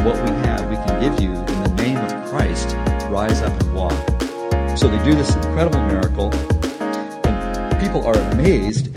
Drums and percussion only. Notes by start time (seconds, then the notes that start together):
0.14 shaker
0.27 closed hi-hat, high timbale, shaker
0.44 kick, shaker
0.58 closed hi-hat, shaker
0.74 shaker
0.88 closed hi-hat, shaker
1.05 high timbale, shaker
1.18 kick, closed hi-hat, shaker
1.35 shaker
1.48 snare, closed hi-hat
1.65 kick, cross-stick, shaker
1.79 snare, closed hi-hat, shaker
1.96 shaker
2.09 closed hi-hat
2.26 shaker
2.39 kick, closed hi-hat, shaker
2.56 shaker
2.69 closed hi-hat, shaker
2.87 kick, shaker
3.00 closed hi-hat, shaker
3.17 shaker
3.30 snare, closed hi-hat, shaker
3.47 kick, shaker
3.60 kick, closed hi-hat, shaker
3.77 shaker
3.91 snare, closed hi-hat
4.08 kick, cross-stick, shaker
4.21 snare, closed hi-hat, shaker
4.38 shaker
4.51 closed hi-hat
4.68 shaker
4.81 kick, closed hi-hat, shaker
4.99 shaker
5.12 closed hi-hat, high timbale, shaker
5.29 kick, shaker
5.42 closed hi-hat, shaker
5.59 shaker
5.72 closed hi-hat, shaker
5.89 high timbale, shaker
6.03 kick, closed hi-hat, shaker
6.20 shaker
6.33 snare, closed hi-hat
6.50 kick, cross-stick, shaker
6.63 snare, closed hi-hat, shaker
6.81 shaker
6.94 closed hi-hat
7.11 shaker
7.24 kick, closed hi-hat, shaker
7.41 shaker
7.54 closed hi-hat, shaker
7.71 kick, shaker
7.84 closed hi-hat, shaker
8.01 shaker
8.15 snare, closed hi-hat, shaker
8.32 kick, shaker
8.45 kick, closed hi-hat, shaker
8.62 shaker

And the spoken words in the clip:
what we have, we can give you in the name of Christ. Rise up and walk. So they do this incredible miracle, and people are amazed